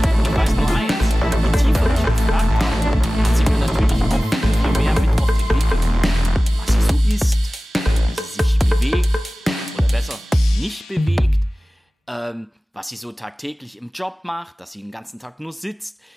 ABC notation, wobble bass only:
X:1
M:4/4
L:1/16
Q:1/4=140
K:Cmix
V:1 name="Wobble bass" clef=bass
A,,,4 E,,,3 z4 B,,, A,,,4 | E,,3 z6 A,,,3 z4 | A,,,4 E,,,3 z4 B,,, A,,,4 | z16 |
z16 | z16 | z16 | z16 |]